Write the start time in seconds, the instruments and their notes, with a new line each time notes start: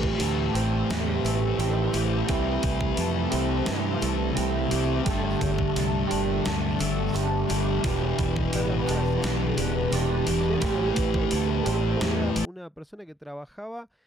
Already playing: fingered electric bass A1, clean electric guitar A2 E3 G3 C4 G4, distorted electric guitar A2 E3 A3, twelve-string acoustic guitar E3
0.03 kick
0.20 fingered electric bass D2, twelve-string acoustic guitar A3, open hi-hat
0.53 fingered electric bass A1, clean electric guitar A2 E3 G3 C4 G4, twelve-string acoustic guitar C4, open hi-hat
0.90 fingered electric bass E2, twelve-string acoustic guitar E3, snare, open hi-hat
1.25 fingered electric bass A1, twelve-string acoustic guitar A3, open hi-hat
1.58 fingered electric bass A1, clean electric guitar A2 E3 G3 C4 G4, twelve-string acoustic guitar C4, open hi-hat
1.93 fingered electric bass A1, distorted electric guitar A2 E3 A3, twelve-string acoustic guitar G4, open hi-hat
2.27 fingered electric bass C2, clean electric guitar C3 E3 A3 E4 G4, distorted electric guitar C3 G3, twelve-string acoustic guitar E3, kick, open hi-hat
2.31 distorted electric guitar C4
2.63 fingered electric bass C2, kick, open hi-hat
2.81 kick
2.97 fingered electric bass F2, twelve-string acoustic guitar A3, open hi-hat
3.31 fingered electric bass C2, clean electric guitar C3 E3 A3 E4 G4, twelve-string acoustic guitar C4, open hi-hat
3.66 fingered electric bass G2, twelve-string acoustic guitar E3, snare, open hi-hat
4.01 fingered electric bass C2, twelve-string acoustic guitar A3, open hi-hat
4.35 fingered electric bass C2, clean electric guitar C3 E3 A3 E4 G4, twelve-string acoustic guitar C4, open hi-hat
4.71 fingered electric bass C2, distorted electric guitar C3 G3 C4, twelve-string acoustic guitar G4, open hi-hat
5.04 fingered electric bass G1, distorted electric guitar G2 D3 G3, clean electric guitar G3 A3 D4 G4, twelve-string acoustic guitar A3, kick, open hi-hat
5.41 fingered electric bass G1, kick, open hi-hat
5.59 kick
5.76 fingered electric bass C2, twelve-string acoustic guitar A3, snare, open hi-hat
6.07 clean electric guitar G3 A3 D4 G4, twelve-string acoustic guitar D4, open hi-hat
6.12 fingered electric bass G1
6.45 fingered electric bass D2, twelve-string acoustic guitar A3, snare, open hi-hat
6.79 fingered electric bass G1, twelve-string acoustic guitar A3, open hi-hat
7.13 fingered electric bass G1, clean electric guitar G3 A3 D4 G4, twelve-string acoustic guitar D4, open hi-hat
7.47 fingered electric bass G1, distorted electric guitar D3 G3, twelve-string acoustic guitar G4, open hi-hat
7.51 distorted electric guitar G2
7.82 fingered electric bass E1, distorted electric guitar E2 B2 E3, clean electric guitar E2 B2 E3 G3 D4 G4, twelve-string acoustic guitar E3, kick, open hi-hat
8.19 fingered electric bass E1, kick, open hi-hat
8.36 kick
8.53 fingered electric bass A1, twelve-string acoustic guitar B3, open hi-hat
8.86 fingered electric bass E1, clean electric guitar E2 B2 E3 G3 D4 G4, twelve-string acoustic guitar D4, open hi-hat
9.22 fingered electric bass B1, twelve-string acoustic guitar E3, snare, open hi-hat
9.58 fingered electric bass E1, twelve-string acoustic guitar B3, open hi-hat
9.91 fingered electric bass E1, clean electric guitar E2 B2 E3 G3 D4 G4, twelve-string acoustic guitar D4, open hi-hat
10.26 fingered electric bass E1, distorted electric guitar E2 B2 E3, twelve-string acoustic guitar G4, open hi-hat
10.60 fingered electric bass A1, clean electric guitar A2 E3 G3 C4 G4, distorted electric guitar A2 E3, twelve-string acoustic guitar E3, kick, open hi-hat
10.64 distorted electric guitar A3
10.96 fingered electric bass A1, kick, open hi-hat
11.14 kick
11.31 fingered electric bass D2, twelve-string acoustic guitar A3, open hi-hat
11.65 fingered electric bass A1, clean electric guitar A2 E3 G3 C4 G4, twelve-string acoustic guitar C4, open hi-hat
12.01 fingered electric bass E2, twelve-string acoustic guitar E3, snare, open hi-hat
12.36 fingered electric bass A1, twelve-string acoustic guitar A3, open hi-hat